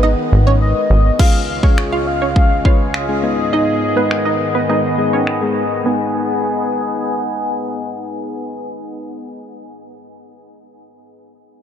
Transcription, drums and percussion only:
1.19 kick loud
1.19 crash medium
1.63 kick medium
1.78 finger snap loud
2.36 kick medium
2.65 kick medium
2.94 finger snap loud
4.11 finger snap loud
5.27 finger snap loud

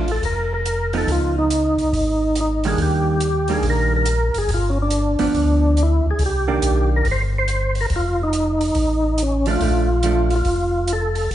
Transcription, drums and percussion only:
0.08 open hi-hat soft
0.23 kick soft
0.23 open hi-hat soft
0.66 closed hi-hat soft
0.93 open hi-hat soft
1.08 kick soft
1.08 open hi-hat soft
1.50 closed hi-hat soft
1.78 open hi-hat soft
1.93 kick soft
1.93 open hi-hat soft
2.35 closed hi-hat soft
2.64 open hi-hat soft
2.78 kick soft
2.78 open hi-hat soft
3.20 closed hi-hat soft
3.48 open hi-hat soft
3.63 kick soft
3.63 open hi-hat soft
4.06 closed hi-hat soft
4.34 open hi-hat soft
4.49 kick soft
4.49 open hi-hat soft
4.90 closed hi-hat soft
5.19 open hi-hat soft
5.34 kick soft
5.34 open hi-hat soft
5.77 closed hi-hat soft
6.19 kick soft
6.19 open hi-hat soft
6.62 closed hi-hat soft
7.05 kick soft
7.05 open hi-hat soft
7.48 closed hi-hat soft
7.75 open hi-hat soft
7.90 kick soft
7.90 open hi-hat soft
8.33 closed hi-hat soft
8.61 open hi-hat soft
8.75 kick soft
8.75 open hi-hat soft
9.18 closed hi-hat soft
9.46 open hi-hat soft
9.61 kick soft
9.61 open hi-hat soft
10.03 closed hi-hat soft
10.30 open hi-hat soft
10.45 kick soft
10.45 open hi-hat soft
10.87 closed hi-hat soft
11.15 open hi-hat soft
11.31 kick soft
11.31 open hi-hat soft

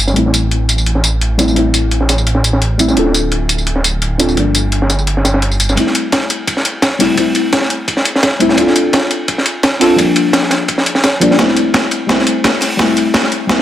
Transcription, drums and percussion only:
0.07 snare soft
0.07 tambourine soft
0.16 closed hi-hat medium
0.16 ride medium
0.26 snare soft
0.34 closed hi-hat medium
0.34 ride medium
0.34 tambourine medium
0.51 closed hi-hat medium
0.51 ride medium
0.68 closed hi-hat medium
0.68 ride medium
0.68 tambourine medium
0.78 tambourine soft
0.86 closed hi-hat medium
0.86 ride medium
0.95 snare soft
1.04 closed hi-hat medium
1.04 ride medium
1.04 tambourine medium
1.21 closed hi-hat medium
1.21 ride medium
1.39 snare soft
1.39 closed hi-hat medium
1.39 open hi-hat medium
1.39 tambourine medium
1.48 tambourine soft
1.56 closed hi-hat medium
1.56 ride medium
1.73 closed hi-hat medium
1.73 ride medium
1.73 tambourine medium
1.91 closed hi-hat medium
1.91 ride medium
2.01 snare soft
2.08 snare medium
2.08 closed hi-hat medium
2.08 ride medium
2.08 tambourine medium
2.18 tambourine soft
2.27 closed hi-hat medium
2.27 ride medium
2.35 snare soft
2.44 closed hi-hat medium
2.44 ride medium
2.44 tambourine medium
2.53 snare soft
2.62 closed hi-hat medium
2.62 ride medium
2.79 closed hi-hat medium
2.79 ride medium
2.79 tambourine medium
2.88 snare soft
2.88 tambourine soft
2.97 closed hi-hat medium
2.97 ride medium
3.05 snare soft
3.14 closed hi-hat medium
3.14 ride medium
3.14 tambourine medium
3.32 closed hi-hat medium
3.32 ride medium
3.48 closed hi-hat medium
3.48 ride medium
3.48 tambourine medium
3.58 tambourine soft
3.67 closed hi-hat medium
3.67 ride medium
3.76 snare soft
3.84 closed hi-hat medium
3.84 ride medium
3.84 tambourine medium
4.02 closed hi-hat medium
4.02 ride medium
4.19 snare soft
4.19 closed hi-hat medium
4.19 open hi-hat medium
4.19 tambourine medium
4.29 tambourine soft
4.37 closed hi-hat medium
4.37 ride medium
4.54 closed hi-hat medium
4.54 ride medium
4.54 tambourine medium
4.72 closed hi-hat medium
4.72 ride medium
4.82 snare medium
4.90 snare soft
4.90 closed hi-hat medium
4.90 ride medium
4.90 tambourine medium
4.99 tambourine soft
5.07 closed hi-hat medium
5.07 ride medium
5.17 snare soft
5.25 snare medium
5.25 closed hi-hat medium
5.25 ride medium
5.25 tambourine medium
5.34 snare medium
5.34 ride medium
5.42 closed hi-hat medium
5.42 ride medium
5.52 tambourine soft
5.60 closed hi-hat medium
5.60 ride medium
5.60 tambourine medium
5.69 snare soft
5.69 tambourine soft
5.77 kick medium
5.77 closed hi-hat medium
5.77 ride medium
5.87 snare soft
5.95 closed hi-hat medium
5.95 ride medium
6.12 kick medium
6.12 snare loud
6.12 closed hi-hat medium
6.12 ride medium
6.30 closed hi-hat medium
6.30 ride medium
6.47 kick medium
6.47 closed hi-hat medium
6.47 ride medium
6.57 snare soft
6.65 closed hi-hat medium
6.65 ride medium
6.82 kick medium
6.82 snare loud
6.82 closed hi-hat medium
6.82 ride medium
7.00 snare soft
7.00 closed hi-hat loud
7.00 open hi-hat medium
7.17 kick medium
7.17 closed hi-hat medium
7.17 ride medium
7.35 closed hi-hat medium
7.35 ride medium
7.53 kick loud
7.53 snare loud
7.53 closed hi-hat medium
7.53 ride medium
7.61 snare soft
7.70 closed hi-hat medium
7.88 kick medium
7.88 closed hi-hat medium
7.88 ride medium
7.97 snare soft
8.05 closed hi-hat medium
8.05 ride medium
8.15 snare medium
8.23 kick medium
8.23 snare loud
8.23 closed hi-hat medium
8.23 ride medium
8.40 closed hi-hat medium
8.40 ride medium
8.49 snare medium
8.57 kick medium
8.57 closed hi-hat medium
8.57 ride medium
8.67 snare soft
8.76 closed hi-hat medium
8.76 ride medium
8.93 kick medium
8.93 snare loud
8.93 closed hi-hat medium
8.93 ride medium
9.11 closed hi-hat medium
9.11 ride medium
9.28 kick loud
9.28 closed hi-hat medium
9.28 ride medium
9.38 snare soft
9.46 closed hi-hat medium
9.46 ride medium
9.63 kick loud
9.63 snare loud
9.63 closed hi-hat medium
9.63 ride medium
9.81 snare soft
9.81 closed hi-hat medium
9.81 open hi-hat medium
9.98 kick loud
9.98 closed hi-hat medium
9.98 ride medium
10.16 closed hi-hat medium
10.16 ride medium
10.33 kick loud
10.33 snare loud
10.33 closed hi-hat medium
10.33 ride medium
10.42 snare soft
10.51 snare medium
10.51 closed hi-hat medium
10.51 ride medium
10.68 kick medium
10.68 closed hi-hat medium
10.68 ride medium
10.78 snare medium
10.86 closed hi-hat medium
10.86 ride medium
10.95 snare medium
11.04 kick medium
11.04 snare loud
11.04 closed hi-hat medium
11.04 ride medium
11.21 closed hi-hat medium
11.21 ride medium
11.31 snare soft
11.39 kick loud
11.39 snare soft
11.39 closed hi-hat medium
11.39 ride medium
11.48 snare soft
11.57 closed hi-hat medium
11.57 ride medium
11.74 kick medium
11.74 snare loud
11.74 snare soft
11.74 closed hi-hat medium
11.74 ride medium
11.91 closed hi-hat medium
11.91 ride medium
12.09 kick loud
12.09 snare medium
12.09 closed hi-hat medium
12.09 ride medium
12.19 snare soft
12.27 closed hi-hat medium
12.27 ride medium
12.44 kick loud
12.44 snare medium
12.44 snare loud
12.44 closed hi-hat medium
12.44 ride medium
12.61 snare soft
12.61 closed hi-hat medium
12.61 open hi-hat medium
12.79 kick loud
12.79 snare medium
12.79 closed hi-hat medium
12.79 ride medium
12.97 closed hi-hat medium
12.97 ride medium
13.14 kick loud
13.14 snare loud
13.14 snare medium
13.14 closed hi-hat medium
13.14 ride medium
13.24 snare medium
13.32 closed hi-hat medium
13.49 kick loud
13.49 snare medium
13.49 closed hi-hat medium
13.49 ride medium

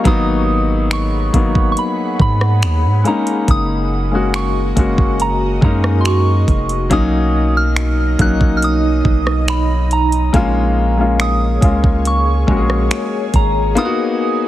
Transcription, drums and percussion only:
0.05 kick loud
0.05 closed hi-hat medium
0.91 finger snap loud
0.91 closed hi-hat medium
1.34 kick medium
1.34 closed hi-hat medium
1.55 kick loud
1.77 closed hi-hat medium
2.20 kick loud
2.41 cross-stick medium
2.62 finger snap loud
2.62 closed hi-hat medium
3.05 closed hi-hat medium
3.27 closed hi-hat medium
3.48 kick loud
3.48 closed hi-hat medium
4.34 finger snap loud
4.34 closed hi-hat medium
4.77 kick medium
4.77 closed hi-hat medium
4.98 kick loud
5.20 closed hi-hat medium
5.62 kick loud
5.84 cross-stick medium
6.05 finger snap loud
6.05 closed hi-hat medium
6.48 kick medium
6.48 closed hi-hat medium
6.69 closed hi-hat medium
6.91 kick loud
6.91 closed hi-hat medium
7.76 finger snap loud
7.76 closed hi-hat medium
8.19 kick medium
8.19 closed hi-hat medium
8.41 kick loud
8.62 closed hi-hat medium
9.05 kick loud
9.27 cross-stick medium
9.48 finger snap loud
9.48 closed hi-hat medium
9.91 closed hi-hat medium
10.12 closed hi-hat medium
10.34 kick loud
10.34 closed hi-hat medium
11.20 finger snap loud
11.20 closed hi-hat medium
11.62 kick medium
11.62 closed hi-hat medium
11.84 kick loud
12.05 closed hi-hat medium
12.48 kick loud
12.70 cross-stick medium
12.91 finger snap loud
12.91 closed hi-hat medium
13.34 kick medium
13.34 closed hi-hat medium
13.77 closed hi-hat medium

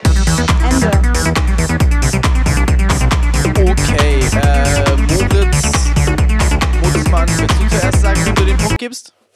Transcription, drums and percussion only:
0.05 kick loud
0.05 closed hi-hat loud
0.05 crash loud
0.16 closed hi-hat soft
0.27 open hi-hat loud
0.38 closed hi-hat soft
0.49 kick loud
0.49 clap loud
0.49 closed hi-hat loud
0.60 closed hi-hat soft
0.71 open hi-hat medium
0.82 closed hi-hat soft
0.93 kick loud
0.93 closed hi-hat medium
1.04 closed hi-hat soft
1.15 open hi-hat loud
1.25 closed hi-hat soft
1.36 kick loud
1.36 clap loud
1.36 closed hi-hat loud
1.36 percussion blips medium
1.47 closed hi-hat soft
1.58 open hi-hat medium
1.69 closed hi-hat soft
1.80 kick loud
1.80 closed hi-hat medium
1.91 closed hi-hat soft
2.02 open hi-hat loud
2.13 closed hi-hat soft
2.24 kick loud
2.24 clap loud
2.24 closed hi-hat medium
2.35 closed hi-hat soft
2.46 kick medium
2.46 open hi-hat loud
2.57 closed hi-hat soft
2.68 kick loud
2.68 closed hi-hat medium
2.79 closed hi-hat soft
2.90 kick medium
2.90 clap medium
2.90 open hi-hat loud
3.01 closed hi-hat soft
3.12 kick loud
3.12 clap loud
3.12 closed hi-hat loud
3.23 closed hi-hat soft
3.34 open hi-hat loud
3.45 closed hi-hat soft
3.45 percussion blips medium
3.55 kick loud
3.55 closed hi-hat medium
3.67 closed hi-hat soft
3.77 open hi-hat loud
3.88 closed hi-hat soft
3.99 kick loud
3.99 clap loud
3.99 closed hi-hat medium
4.10 closed hi-hat soft
4.21 open hi-hat loud
4.32 closed hi-hat soft
4.43 kick loud
4.43 closed hi-hat medium
4.54 closed hi-hat soft
4.65 open hi-hat loud
4.76 closed hi-hat soft
4.87 kick loud
4.87 clap loud
4.87 closed hi-hat medium
4.87 percussion blips medium
4.98 closed hi-hat soft
5.09 open hi-hat loud
5.20 closed hi-hat soft
5.31 kick loud
5.31 closed hi-hat medium
5.42 closed hi-hat soft
5.53 open hi-hat loud
5.64 closed hi-hat soft
5.74 kick loud
5.74 clap loud
5.74 closed hi-hat medium
5.85 closed hi-hat soft
5.96 kick medium
5.96 open hi-hat loud
6.07 closed hi-hat soft
6.07 percussion blips medium
6.18 kick loud
6.18 closed hi-hat medium
6.29 closed hi-hat soft
6.40 kick medium
6.40 clap medium
6.40 open hi-hat loud
6.51 closed hi-hat soft
6.62 kick loud
6.62 clap loud
6.62 closed hi-hat medium
6.73 closed hi-hat soft
6.84 open hi-hat loud
6.95 percussion blips medium
7.06 kick loud
7.06 closed hi-hat medium
7.17 closed hi-hat soft
7.28 open hi-hat loud
7.50 kick loud
7.50 clap loud
7.50 closed hi-hat medium
7.61 closed hi-hat soft
7.71 open hi-hat loud
7.82 closed hi-hat soft
7.93 kick loud
7.93 closed hi-hat medium
8.04 closed hi-hat soft
8.15 open hi-hat loud
8.26 closed hi-hat soft
8.37 kick loud
8.37 clap loud
8.37 closed hi-hat medium
8.37 percussion blips medium
8.48 closed hi-hat soft
8.59 open hi-hat medium
8.70 closed hi-hat soft

